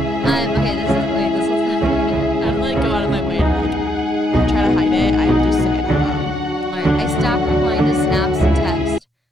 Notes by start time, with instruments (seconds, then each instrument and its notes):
Already playing: french horn section G#3 E4, violin section G#4 E5
0.24 double bass section C#2, cello section C#3, viola section C#4
0.55 double bass section C#2, cello section C#3, viola section G#3
0.87 double bass section C#2, cello section C#3, viola section C#4
1.82 double bass section C#2, cello section C#3, viola section C#4
2.12 double bass section C#2, cello section C#3, viola section G#3
2.43 double bass section C#2, cello section C#3, viola section E3
2.75 double bass section C#2, cello section C#3, viola section C#4
3.07 double bass section C#2, cello section C#3, viola section G#3
3.38 double bass section B1, cello section B2, french horn section G#3, viola section D#4, violin section G#4 F#5, taiko
3.42 french horn section D#4
4.33 double bass section B1, cello section B2, viola section D#4, taiko
4.64 double bass section B1, cello section B2, viola section B3
4.96 double bass section B1, cello section B2, viola section G#3
5.27 double bass section B1, cello section B2, viola section D#4
5.58 double bass section B1, cello section B2, viola section B3
5.89 double bass section D2, cello section D3, french horn section F#3 D4, viola section D4, violin section F#4
6.84 double bass section D2, cello section D3, viola section D4
7.15 double bass section D2, cello section D3, viola section A3
7.46 double bass section D2, cello section D3, viola section F#3
7.78 double bass section D2, cello section D3, viola section D4
8.08 double bass section D2, cello section D3, viola section A3
8.40 double bass section C#2, cello section C#3, timpani C#3, french horn section G#3 E4, viola section E4, violin section G#4 E5, taiko